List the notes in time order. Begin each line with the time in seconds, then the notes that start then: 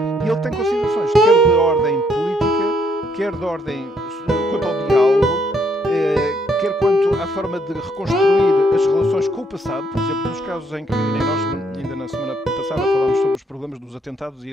Already playing: B2 D#3 D#4
0.20 D#3
0.52 E2 G4
0.73 G#4
0.84 E4
1.15 A#4
1.35 G4
1.45 E2 F#4
1.79 B3
2.10 G#4
2.41 E2 E4
3.03 B3
3.33 E2
3.68 B3
3.97 E4
4.28 E2 G#3 E4 B4
4.62 D5
4.90 G4
5.22 E2 B4
5.54 D5
5.85 G4
6.16 E2 B4
6.49 D5
6.82 G4
7.11 E2 E4
7.44 B4
7.75 B4
8.05 A2 C#4 E4
8.10 G4
8.39 E4
8.72 C#4
9.01 A2
9.37 E4
9.66 E4
9.95 A2 E4
10.25 B3
10.89 A2 B3
11.20 G#2 E4
11.53 F#2
11.84 E2 E4
12.13 D5
12.46 B4
12.76 E2 G4
13.08 E4